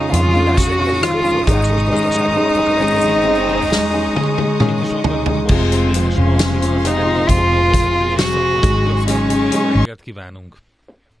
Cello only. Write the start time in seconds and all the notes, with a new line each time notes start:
0.13 F4
0.57 F#4
1.02 F4
1.47 D#4
5.52 C4
6.19 C#4
6.86 D#4
7.28 F4
8.19 F#4
9.09 C#4